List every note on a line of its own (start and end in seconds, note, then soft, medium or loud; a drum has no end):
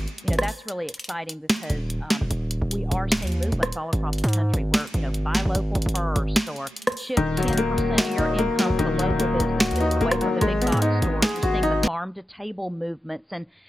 0.08 closed hi-hat soft
0.18 closed hi-hat medium
0.28 0.47 G#1 loud
0.28 closed hi-hat medium
0.33 closed hi-hat medium
0.39 cross-stick medium
0.39 closed hi-hat soft
0.43 closed hi-hat soft
0.48 open hi-hat medium
0.68 closed hi-hat medium
0.89 closed hi-hat medium
0.94 closed hi-hat medium
0.99 closed hi-hat medium
1.04 closed hi-hat soft
1.09 closed hi-hat medium
1.29 closed hi-hat medium
1.49 finger snap medium
1.49 snare loud
1.49 closed hi-hat medium
1.56 closed hi-hat medium
1.63 closed hi-hat medium
1.70 2.00 D#1 loud
1.70 closed hi-hat medium
1.90 closed hi-hat medium
2.10 snare medium
2.10 closed hi-hat medium
2.21 2.30 D#1 loud
2.31 2.60 D#1 loud
2.31 closed hi-hat medium
2.51 closed hi-hat medium
2.62 2.90 D#1 loud
2.71 closed hi-hat medium
2.91 3.24 D#1 loud
2.91 closed hi-hat medium
3.12 finger snap medium
3.12 snare loud
3.12 closed hi-hat soft
3.17 closed hi-hat medium
3.22 3.51 D#2 loud
3.22 closed hi-hat medium
3.27 closed hi-hat medium
3.32 closed hi-hat soft
3.43 closed hi-hat medium
3.52 3.72 D#1 loud
3.52 closed hi-hat soft
3.63 cross-stick medium
3.63 closed hi-hat medium
3.72 closed hi-hat medium
3.93 4.22 G#1 loud
3.93 closed hi-hat medium
4.13 closed hi-hat medium
4.18 closed hi-hat medium
4.24 4.52 G#2 loud
4.24 closed hi-hat medium
4.29 closed hi-hat soft
4.33 closed hi-hat medium
4.53 4.73 G#1 loud
4.53 closed hi-hat medium
4.74 finger snap medium
4.74 snare loud
4.74 closed hi-hat medium
4.81 closed hi-hat medium
4.87 closed hi-hat medium
4.94 5.43 G#1 loud
4.94 closed hi-hat medium
5.14 closed hi-hat medium
5.35 snare medium
5.35 closed hi-hat medium
5.45 5.54 G#1 loud
5.55 5.74 G#1 loud
5.55 closed hi-hat medium
5.75 5.85 G#1 loud
5.75 closed hi-hat medium
5.82 6.15 G#1 loud
5.82 closed hi-hat medium
5.89 closed hi-hat medium
5.95 closed hi-hat medium
6.16 6.35 G#1 loud
6.16 closed hi-hat medium
6.36 finger snap medium
6.36 snare loud
6.36 closed hi-hat medium
6.47 closed hi-hat medium
6.56 closed hi-hat soft
6.67 closed hi-hat medium
6.76 closed hi-hat medium
6.82 closed hi-hat medium
6.87 cross-stick medium
6.87 closed hi-hat medium
6.92 closed hi-hat soft
6.97 open hi-hat medium
7.17 7.47 D#1 loud
7.17 8.18 D#3 loud
7.17 closed hi-hat medium
7.37 8.39 F#3 medium
7.37 closed hi-hat medium
7.43 closed hi-hat medium
7.48 7.77 D#1 loud
7.48 closed hi-hat medium
7.53 closed hi-hat medium
7.58 8.37 A#3 medium
7.58 closed hi-hat medium
7.78 7.97 D#1 loud
7.78 closed hi-hat medium
7.98 8.99 F#4 medium
7.98 finger snap medium
7.98 snare loud
7.98 closed hi-hat medium
8.05 closed hi-hat medium
8.12 closed hi-hat medium
8.18 8.48 D#1 loud
8.18 9.19 D#4 medium
8.18 closed hi-hat medium
8.39 9.18 A#3 loud
8.39 closed hi-hat medium
8.59 8.98 F#3 medium
8.59 snare medium
8.59 closed hi-hat medium
8.70 8.79 D#1 loud
8.79 9.09 D#1 loud
8.79 9.80 D#3 medium
8.79 closed hi-hat medium
8.99 10.01 F#3 medium
8.99 closed hi-hat medium
9.10 9.39 D#1 loud
9.19 10.00 A#3 medium
9.19 closed hi-hat medium
9.40 9.72 D#1 loud
9.40 closed hi-hat medium
9.60 10.41 F#4 medium
9.60 finger snap medium
9.60 snare loud
9.60 closed hi-hat medium
9.66 closed hi-hat medium
9.71 9.99 D#2 loud
9.71 closed hi-hat medium
9.76 closed hi-hat medium
9.80 10.41 D#4 medium
9.80 closed hi-hat soft
9.91 closed hi-hat medium
10.01 10.20 D#1 loud
10.01 10.42 A#3 medium
10.01 closed hi-hat soft
10.11 cross-stick loud
10.11 closed hi-hat medium
10.21 10.41 F#3 medium
10.21 closed hi-hat medium
10.41 10.71 G#1 loud
10.41 11.43 G#3 loud
10.41 closed hi-hat medium
10.62 11.63 B3 medium
10.62 closed hi-hat medium
10.67 closed hi-hat medium
10.72 11.01 G#2 loud
10.72 closed hi-hat medium
10.77 closed hi-hat soft
10.82 11.61 D#4 medium
10.82 closed hi-hat medium
11.02 11.22 G#1 loud
11.02 closed hi-hat medium
11.22 11.88 G#4 medium
11.22 finger snap medium
11.22 snare loud
11.22 closed hi-hat medium
11.29 closed hi-hat medium
11.36 closed hi-hat medium
11.43 11.88 G#1 loud
11.43 11.88 F#4 medium
11.43 closed hi-hat medium
11.63 11.88 D#4 loud
11.63 closed hi-hat medium
11.83 11.88 B3 medium
11.83 snare medium
11.83 closed hi-hat medium